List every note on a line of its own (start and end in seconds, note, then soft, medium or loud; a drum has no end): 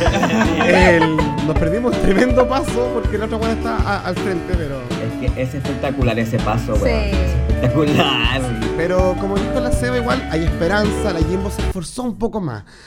0.07 0.43 A2 loud
0.07 0.78 A2 loud
0.07 0.25 B4 loud
0.07 kick loud
0.07 open hi-hat soft
0.25 0.62 E5 loud
0.44 0.81 F#2 medium
0.44 0.62 E3 medium
0.44 0.63 A3 loud
0.44 0.63 C#4 loud
0.44 0.62 E4 loud
0.44 snare loud
0.44 open hi-hat medium
0.63 0.82 C#4 soft
0.63 0.81 E4 medium
0.63 0.81 F#5 loud
0.81 1.53 E2 medium
0.81 1.18 G2 medium
0.81 1.00 A5 medium
0.81 kick loud
0.81 snare medium
1.00 1.18 B5 medium
1.19 1.36 A2 loud
1.19 1.37 E3 medium
1.19 1.37 A3 loud
1.19 1.37 C#4 loud
1.19 1.36 E4 medium
1.19 1.55 A5 loud
1.19 snare loud
1.37 1.56 C#4 medium
1.37 1.55 E4 medium
1.37 muted upright bass stroke soft
1.37 snare loud
1.56 2.13 D2 medium
1.56 1.92 D3 medium
1.56 1.73 D5 loud
1.56 kick loud
1.56 ride medium
1.74 1.92 D5 medium
1.74 ride medium
1.92 2.11 D3 medium
1.92 2.11 A3 medium
1.92 2.12 D4 loud
1.92 2.10 F#4 medium
1.92 2.10 E5 loud
1.92 snare loud
1.92 ride medium
2.10 2.30 D4 soft
2.10 2.29 F#4 medium
2.10 2.27 D5 medium
2.10 ride medium
2.29 2.87 A1 medium
2.29 3.01 A2 medium
2.29 2.64 D5 loud
2.29 kick loud
2.29 ride medium
2.49 ride medium
2.65 2.85 D3 medium
2.65 2.86 A3 medium
2.65 2.86 D4 medium
2.65 2.85 F#4 loud
2.65 2.85 D5 medium
2.65 snare loud
2.65 ride medium
2.85 3.05 D4 medium
2.85 3.04 F#4 medium
2.85 3.03 B4 medium
2.85 ride medium
3.03 3.62 D2 medium
3.03 3.41 D3 medium
3.03 3.38 A4 medium
3.03 kick loud
3.03 ride medium
3.23 ride medium
3.42 3.60 D3 loud
3.42 3.60 A3 medium
3.42 3.60 D4 medium
3.42 3.58 F#4 loud
3.42 snare loud
3.42 ride medium
3.60 3.79 D4 medium
3.60 3.78 F#4 medium
3.60 ride medium
3.79 4.36 A1 medium
3.79 4.50 A2 medium
3.79 kick loud
3.79 ride medium
3.98 ride medium
4.16 4.51 D3 medium
4.16 4.52 A3 loud
4.16 4.52 D4 medium
4.16 4.52 F#4 medium
4.16 snare loud
4.16 ride medium
4.35 ride medium
4.53 5.10 A1 medium
4.53 5.24 A2 medium
4.53 kick loud
4.53 ride medium
4.72 ride medium
4.90 5.08 E3 medium
4.90 5.08 A3 medium
4.90 5.09 C#4 loud
4.90 5.08 E4 loud
4.90 snare loud
4.90 ride medium
5.09 5.28 C#4 medium
5.09 5.27 E4 medium
5.09 ride medium
5.27 5.98 E2 medium
5.27 5.84 E2 medium
5.27 kick loud
5.27 ride medium
5.46 ride medium
5.63 5.82 E3 medium
5.63 5.82 A3 medium
5.63 5.83 C#4 medium
5.63 5.81 E4 loud
5.63 snare loud
5.63 ride medium
5.82 6.01 C#4 soft
5.82 6.01 E4 medium
5.82 ride medium
6.01 6.30 A1 medium
6.01 6.72 A2 medium
6.01 kick loud
6.01 ride medium
6.20 ride medium
6.38 6.71 A1 medium
6.38 6.56 E3 medium
6.38 6.57 A3 medium
6.38 6.57 C#4 loud
6.38 6.56 E4 loud
6.38 snare loud
6.38 ride medium
6.57 6.76 C#4 soft
6.57 6.75 E4 medium
6.57 ride medium
6.75 7.07 B1 medium
6.75 7.46 E2 medium
6.75 kick loud
6.75 ride medium
6.94 ride medium
7.12 7.45 C#2 medium
7.12 7.48 E3 medium
7.12 7.48 A3 medium
7.12 7.49 C#4 loud
7.12 7.49 E4 medium
7.12 snare loud
7.12 ride medium
7.31 ride medium
7.49 8.06 D2 medium
7.49 7.86 D3 medium
7.49 7.68 D5 medium
7.49 kick loud
7.49 ride medium
7.68 8.05 E5 medium
7.68 ride medium
7.87 8.23 D3 medium
7.87 8.23 A3 medium
7.87 8.23 D4 medium
7.87 8.23 F#4 medium
7.87 snare loud
7.87 ride medium
8.05 8.42 F#5 loud
8.05 ride medium
8.24 8.81 A1 medium
8.24 8.95 A2 medium
8.24 kick loud
8.24 ride medium
8.43 8.98 F#5 loud
8.43 ride medium
8.61 8.97 D3 medium
8.61 8.97 A3 medium
8.61 8.98 D4 medium
8.61 8.98 F#4 loud
8.61 snare loud
8.61 ride medium
8.80 ride medium
8.98 9.27 G1 loud
8.98 9.69 G2 medium
8.98 9.18 G5 loud
8.98 kick loud
8.98 ride medium
9.17 9.35 E5 loud
9.17 ride medium
9.36 9.68 A1 medium
9.36 9.71 D3 loud
9.36 9.72 G3 loud
9.36 9.72 B3 loud
9.36 9.72 G4 medium
9.36 9.96 D5 medium
9.36 snare loud
9.36 ride medium
9.54 ride medium
9.73 10.05 B1 medium
9.73 10.09 B2 medium
9.73 kick loud
9.73 ride medium
9.92 ride medium
9.96 10.25 C#5 medium
9.96 10.10 F#5 loud
10.10 10.42 C#2 medium
10.10 10.46 C#3 medium
10.10 10.22 E5 medium
10.10 snare loud
10.10 ride medium
10.22 10.34 F#5 medium
10.29 ride medium
10.35 10.46 E5 medium
10.47 11.04 D2 loud
10.47 10.84 D3 medium
10.47 10.59 D5 medium
10.47 kick loud
10.47 ride medium
10.61 10.73 B4 medium
10.65 ride medium
10.73 10.84 D5 medium
10.84 11.20 D3 medium
10.84 11.21 A3 loud
10.84 11.21 D4 loud
10.84 11.21 F#4 loud
10.84 10.97 B4 medium
10.84 snare loud
10.84 ride medium
10.97 11.08 A4 medium
11.03 ride medium
11.09 11.72 A4 loud
11.21 11.53 C#2 medium
11.21 11.72 A2 medium
11.21 kick loud
11.21 ride medium
11.40 ride medium
11.59 11.72 B1 medium
11.59 11.72 D3 medium
11.59 11.72 A3 medium
11.59 11.72 D4 medium
11.59 11.72 F#4 medium
11.59 snare loud
11.59 ride medium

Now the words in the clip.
el, nos perdimos tremendo paso porque la otra weona está al frente, pero. Es que es espectacular ese paso, weón. Es espectacular. pero como dijo la Seba, igual hay esperanza. La Se esforzó un poco más.